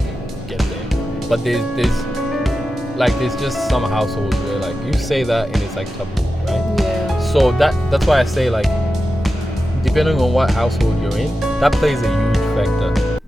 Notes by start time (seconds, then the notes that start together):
Already playing: F#3 G#3 B3 C#4 E4 B4 C#5
0.29 closed hi-hat
0.60 kick, snare, clap, closed hi-hat
0.91 E3 A3 C#4, kick, closed hi-hat
1.22 closed hi-hat
1.38 closed hi-hat
1.53 C#4 C#5, closed hi-hat
1.84 B3 B4, kick, snare, clap, closed hi-hat
1.99 closed hi-hat
2.15 C#4 C#5, closed hi-hat
2.31 D4 D5
2.46 E4 E5, kick, closed hi-hat
2.77 closed hi-hat
3.08 C#4 C#5, kick, snare, clap, closed hi-hat
3.38 snare, closed hi-hat
3.55 E4 E5
3.70 F#3 A3 C#4 C#5, kick, closed hi-hat
3.85 closed hi-hat
4.01 closed hi-hat
4.32 C#4 C#5, kick, snare, clap, closed hi-hat
4.47 closed hi-hat
4.62 closed hi-hat
4.93 kick, closed hi-hat
5.24 closed hi-hat
5.55 kick, snare, clap, closed hi-hat
5.86 snare, closed hi-hat
6.17 E1, kick, closed hi-hat
6.47 F#3 G#3 E4 E5, closed hi-hat
6.78 E4 E5, kick, snare, clap, closed hi-hat
6.94 closed hi-hat
7.09 E1 G#4 G#5, closed hi-hat
7.40 F#4 F#5, kick, closed hi-hat
7.71 E1, closed hi-hat
8.02 kick, snare, clap, closed hi-hat
8.33 snare, closed hi-hat
8.64 E1 F#3 G#3 E4 E5, kick, closed hi-hat
8.95 closed hi-hat
9.25 kick, snare, clap, closed hi-hat
9.41 closed hi-hat
9.57 E1, closed hi-hat
9.88 F#3 G#3 E4, kick, closed hi-hat
10.19 E1, closed hi-hat
10.49 kick, snare, clap, closed hi-hat
10.80 A1 E3 A3 C#4, kick, closed hi-hat
11.11 closed hi-hat
11.27 closed hi-hat
11.42 C#4 C#5, closed hi-hat
11.73 B3 B4, kick, snare, clap, closed hi-hat
11.88 closed hi-hat
12.04 A1 C#4 C#5, closed hi-hat
12.34 A3 A4, kick, closed hi-hat
12.65 A1 B3 B4, closed hi-hat
12.96 B3 B4, kick, snare, clap, closed hi-hat